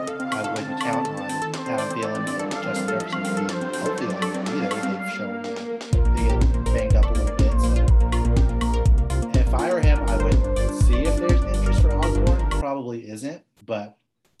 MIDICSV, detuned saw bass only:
0, 0, Header, 1, 2, 480
1, 0, Start_track
1, 0, Key_signature, -2, "minor"
1, 0, Tempo, 487805
1, 74, Time_signature, 4, 2, 24, 8
1, 12413, End_track
2, 0, Start_track
2, 0, Title_t, "Detuned saw bass"
2, 0, Program_c, 0, 39
2, 74, Note_on_c, 0, 29, 83
2, 406, Note_off_c, 0, 29, 0
2, 436, Note_on_c, 0, 29, 102
2, 766, Note_off_c, 0, 29, 0
2, 794, Note_on_c, 0, 29, 99
2, 998, Note_off_c, 0, 29, 0
2, 1034, Note_on_c, 0, 31, 87
2, 1238, Note_off_c, 0, 31, 0
2, 1274, Note_on_c, 0, 31, 89
2, 1377, Note_off_c, 0, 31, 0
2, 1636, Note_on_c, 0, 29, 85
2, 1736, Note_off_c, 0, 29, 0
2, 1994, Note_on_c, 0, 31, 97
2, 2326, Note_off_c, 0, 31, 0
2, 2356, Note_on_c, 0, 31, 85
2, 2686, Note_off_c, 0, 31, 0
2, 2715, Note_on_c, 0, 31, 96
2, 2817, Note_off_c, 0, 31, 0
2, 2954, Note_on_c, 0, 26, 108
2, 3158, Note_off_c, 0, 26, 0
2, 3195, Note_on_c, 0, 31, 96
2, 3297, Note_off_c, 0, 31, 0
2, 3556, Note_on_c, 0, 31, 94
2, 3886, Note_off_c, 0, 31, 0
2, 3914, Note_on_c, 0, 31, 85
2, 4246, Note_off_c, 0, 31, 0
2, 4276, Note_on_c, 0, 31, 101
2, 4606, Note_off_c, 0, 31, 0
2, 4634, Note_on_c, 0, 31, 97
2, 4839, Note_off_c, 0, 31, 0
2, 5834, Note_on_c, 0, 34, 96
2, 6166, Note_off_c, 0, 34, 0
2, 6195, Note_on_c, 0, 34, 86
2, 6525, Note_off_c, 0, 34, 0
2, 6554, Note_on_c, 0, 34, 96
2, 6657, Note_off_c, 0, 34, 0
2, 6794, Note_on_c, 0, 29, 103
2, 6998, Note_off_c, 0, 29, 0
2, 7033, Note_on_c, 0, 34, 98
2, 7137, Note_off_c, 0, 34, 0
2, 7395, Note_on_c, 0, 34, 88
2, 7725, Note_off_c, 0, 34, 0
2, 7755, Note_on_c, 0, 34, 87
2, 8086, Note_off_c, 0, 34, 0
2, 8116, Note_on_c, 0, 34, 101
2, 8446, Note_off_c, 0, 34, 0
2, 8474, Note_on_c, 0, 34, 99
2, 8678, Note_off_c, 0, 34, 0
2, 8714, Note_on_c, 0, 36, 90
2, 8918, Note_off_c, 0, 36, 0
2, 8955, Note_on_c, 0, 36, 88
2, 9058, Note_off_c, 0, 36, 0
2, 9316, Note_on_c, 0, 34, 103
2, 9417, Note_off_c, 0, 34, 0
2, 9674, Note_on_c, 0, 31, 100
2, 10006, Note_off_c, 0, 31, 0
2, 10035, Note_on_c, 0, 31, 84
2, 10365, Note_off_c, 0, 31, 0
2, 10394, Note_on_c, 0, 31, 95
2, 10497, Note_off_c, 0, 31, 0
2, 10634, Note_on_c, 0, 26, 109
2, 10838, Note_off_c, 0, 26, 0
2, 10874, Note_on_c, 0, 31, 101
2, 10977, Note_off_c, 0, 31, 0
2, 11235, Note_on_c, 0, 31, 97
2, 11566, Note_off_c, 0, 31, 0
2, 11594, Note_on_c, 0, 31, 81
2, 11926, Note_off_c, 0, 31, 0
2, 11956, Note_on_c, 0, 31, 104
2, 12286, Note_off_c, 0, 31, 0
2, 12314, Note_on_c, 0, 31, 98
2, 12413, Note_off_c, 0, 31, 0
2, 12413, End_track
0, 0, End_of_file